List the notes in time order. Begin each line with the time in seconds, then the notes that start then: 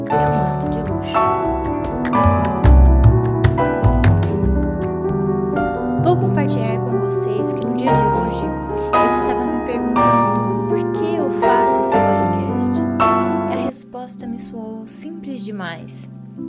Already playing: B2 G#3 C#4 E4 G#5 C#6 E6
0.10 D2 A4 D5 F#5 A5
0.36 F#3
0.63 D4
0.91 E4
1.14 F#4 E5 A5 C#6 E6
1.42 E4
1.67 D4
1.92 B3
2.13 A2 D5 G#5 B5 D6
2.38 F#3
2.62 D4
2.87 E4
3.11 F#4
3.34 E4
3.58 D4 B4 E5 G5 B5
3.81 B3
4.06 E2
4.30 G3
4.55 D4
4.79 F#4
5.04 G4
5.27 F#4
5.53 D4
5.76 B3
5.98 B2
6.22 G3
6.45 D4
6.68 F#4
6.92 G4
7.14 F#4
7.38 D4
7.64 B3
7.87 C#2 A#4 D#5 G5 A#5
8.14 F3
8.42 D#4
8.69 G#4
8.93 F4 D#5 G#5 B5 D#6
9.22 G#4
9.47 D#4
9.73 B3
9.96 A#2 D5 G5 A#5 D6
10.22 G#3
10.48 G4
10.70 F4
10.94 G#4
11.19 F4
11.42 G4 A#4 E5 G5 A#5
11.67 C4
11.92 G2 A4 D5 F5 A5
12.20 F3
12.49 B3
12.76 E4
13.00 F4 E5 A5 C#6 E6
13.29 E4
13.55 B3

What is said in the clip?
é um ato de luxo. Vou compartilhar com vocês que no dia de hoje eu estava me perguntando o porquê eu faço esse podcast. E a resposta me soou simples demais.